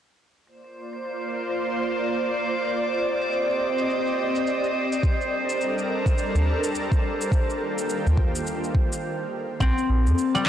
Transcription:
0.46 ambient pad A#3 F4 C5 D5, synth texture C5, shaker
0.64 shaker
0.93 shaker
1.04 shaker
1.22 shaker
1.50 shaker
1.61 shaker
1.79 shaker
2.07 shaker
2.19 shaker
2.36 shaker
2.64 shaker
2.75 ambient pad C4 G4 D#5, shaker
2.93 shaker
3.21 shaker
3.33 shaker
3.50 shaker
3.78 shaker
3.90 shaker
4.07 shaker
4.35 shaker
4.47 shaker
4.64 shaker
4.92 shaker
5.03 ambient pad G3 D4 A4 A#4, kick, shaker
5.21 shaker
5.49 shaker
5.61 shaker
5.78 shaker
6.06 kick, shaker
6.18 shaker
6.35 udu, shaker
6.64 shaker
6.75 shaker
6.92 kick, shaker
7.21 shaker
7.32 ambient pad D#3 A#3 F4 G4, kick, shaker
7.50 shaker
7.78 shaker
7.90 shaker
8.07 udu, shaker
8.17 kick
8.35 shaker
8.47 shaker
8.64 shaker
8.75 kick
8.93 shaker
9.60 sub bass A#1, ambient pad A#3 D4 A4, harp C4, kick, claves, shaker
9.78 shaker
9.89 sub bass A#1
10.06 sub bass F2, shaker
10.18 shaker
10.35 harp G3, claves, shaker

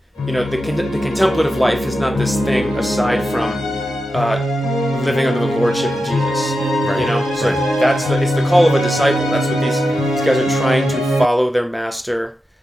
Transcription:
0.17 cello section C#2, harp C#3, viola section G#3 F4, violin section A#4 C#5
0.51 harp C#4
0.84 harp F4
1.17 harp A#4
1.49 harp C#5
1.82 harp A#4
2.14 harp C#3, viola section D#4, violin section G#4 C5
2.47 harp C4
2.80 harp D#4
3.13 harp G#4, violin section F#5
3.48 harp C5
3.81 harp G#4
4.13 cello section C#3, harp C#3, violin section G#4 F5
4.63 harp A#3, viola section C#4 A#4, violin section A#4
5.12 cello section C#3, harp G#4, violin section G#4
5.61 viola section C#4 A#4, harp C#4, violin section A#4 G#5
6.09 cello section C#3, harp C#3, viola section D#4 C5, violin section G#4 A#5
6.59 harp C4, viola section D#4 C5
7.07 cello section C#3, harp G#4, violin section G#4 G#5
7.56 viola section D#4 C5, harp D#4, violin section C5
8.04 cello section C#3, harp C#3, violin section B4 F#5
8.51 harp B3, viola section D#4 B4, violin section C#5
8.99 cello section C#3, harp B4, violin section D#5
9.48 viola section D#4 B4, harp D#4, violin section B4
9.95 cello section C#3, harp C#3, viola section C#4 G#4, violin section C#5 F5
10.45 harp G#3, viola section C#4 G#4
10.92 cello section C#3, harp C#5, violin section D#5

